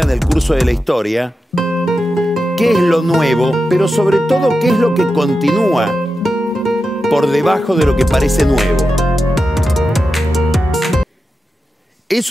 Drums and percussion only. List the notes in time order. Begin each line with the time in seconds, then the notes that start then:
0.02 kick, closed hi-hat
0.22 kick, closed hi-hat
0.31 kick, closed hi-hat
0.41 closed hi-hat
0.60 kick, closed hi-hat
7.81 kick, closed hi-hat
8.01 kick, closed hi-hat
8.07 kick, closed hi-hat
8.14 closed hi-hat
8.20 closed hi-hat
8.40 kick, closed hi-hat
8.59 clap, closed hi-hat
8.79 closed hi-hat
8.98 closed hi-hat
9.18 closed hi-hat
9.37 kick, closed hi-hat
9.57 kick, closed hi-hat
9.63 kick, closed hi-hat
9.70 closed hi-hat
9.76 closed hi-hat
9.95 kick, closed hi-hat
10.15 clap, closed hi-hat
10.35 closed hi-hat
10.54 kick, closed hi-hat
10.74 open hi-hat
10.83 clap
10.93 kick, closed hi-hat